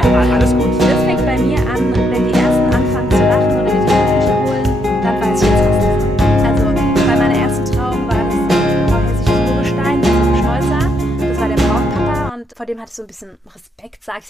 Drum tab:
SH |xxxxxxxxxx-xxxxx|xxxxxxxxxx-xxxxx|xxxxxxxxxxxxxxxx|xxxxxxxxxxxxxx-x|
SD |----o-------o---|----o--o----o---|----o-------o---|----o--o----o---|
BD |o-o-----o-o---o-|o-------o-------|o-o-----o-o---o-|o-------o-------|